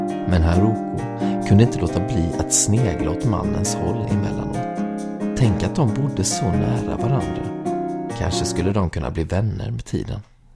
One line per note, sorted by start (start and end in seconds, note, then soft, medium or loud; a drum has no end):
0.00 0.49 G3 soft
0.00 0.50 D4 medium
0.00 0.50 F4 medium
0.08 0.96 D#3 medium
0.08 shaker medium
0.31 shaker soft
0.53 1.17 G3 soft
0.53 1.17 D4 medium
0.53 1.17 F4 medium
0.53 shaker medium
0.75 shaker soft
0.97 1.85 A#2 medium
0.97 shaker medium
1.20 1.61 G3 medium
1.20 1.61 D4 medium
1.20 1.62 F4 medium
1.20 shaker soft
1.42 shaker medium
1.64 2.28 A#3 medium
1.64 2.28 D#4 medium
1.64 2.29 G4 medium
1.64 shaker soft
1.86 2.74 C3 medium
1.86 shaker medium
2.09 shaker soft
2.31 2.75 A#3 medium
2.31 2.75 D#4 medium
2.31 2.75 G4 medium
2.31 shaker medium
2.53 shaker soft
2.76 3.43 F3 medium
2.76 2.95 C#4 soft
2.76 2.95 D#4 medium
2.76 2.95 A4 medium
2.76 shaker medium
2.99 3.40 C#4 medium
2.99 3.40 D#4 medium
2.99 3.40 A4 medium
2.99 shaker soft
3.20 shaker medium
3.43 4.06 G#3 medium
3.43 4.07 C#4 soft
3.43 4.07 D#4 medium
3.43 shaker soft
3.65 4.52 A#2 medium
3.65 shaker medium
3.87 shaker soft
4.09 4.73 G#3 medium
4.09 4.73 C#4 medium
4.09 4.73 D#4 medium
4.09 shaker soft
4.31 shaker soft
4.53 5.41 F3 medium
4.53 shaker medium
4.75 5.18 G#3 medium
4.75 5.18 C#4 medium
4.75 5.18 D#4 medium
4.75 shaker soft
4.98 shaker medium
5.20 5.39 G#3 medium
5.20 5.39 C#4 soft
5.20 5.40 D#4 medium
5.20 shaker soft
5.43 6.30 A#2 medium
5.43 5.72 G#3 medium
5.43 5.72 C#4 soft
5.43 5.72 D#4 soft
5.43 shaker medium
5.65 shaker soft
5.87 6.32 G#3 soft
5.87 6.32 C#4 medium
5.87 6.32 D#4 medium
5.87 shaker soft
6.09 shaker soft
6.31 7.18 F3 medium
6.31 shaker medium
6.53 6.95 G#3 medium
6.53 6.95 C#4 soft
6.53 6.95 D#4 medium
6.53 shaker soft
6.76 shaker medium
6.98 7.62 F#3 soft
6.98 7.62 C#4 medium
6.98 7.62 F4 medium
6.98 shaker soft
7.20 8.07 D#3 medium
7.20 shaker medium
7.43 shaker soft
7.65 8.10 F#3 medium
7.65 8.10 C#4 medium
7.65 8.10 F4 medium
7.65 shaker medium
7.88 shaker soft
8.09 8.72 A#2 medium
8.09 shaker medium
8.32 8.72 F#3 medium
8.32 8.72 C#4 medium
8.32 8.72 F4 medium
8.32 shaker soft
8.56 shaker medium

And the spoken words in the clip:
Men Haruko kunde inte låta bli att snegla åt mannens håll emellanåt. Tänk att de bodde så nära varandra. Kanske skulle de kunna bli vänner med tiden.